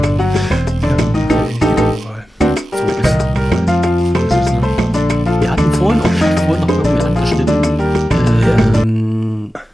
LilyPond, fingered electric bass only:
\new Staff \with { instrumentName = "Fingered electric bass" } { \clef bass \time 4/4 \key c \dorian \tempo 4 = 190 g,,4. e,,4. a,,4 | a,,8 r8 a,,8 a,,8 r4. d,8 | r4. c,4. f,4~ | f,4. c,4. bes,,4~ |
bes,,4. d,4. f,4~ | f,4. bes,,4. ees,4~ | ees,4. bes,,4. g,,4 | }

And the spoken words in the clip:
wir so. Wir haben nachher eh nicht die andere Wahl. So ist keine andere Wahl. So ist es, ne? Wir hatten vorhin, oder ich hatte vorhin noch irgendwie angeschnitten, ähm, ja.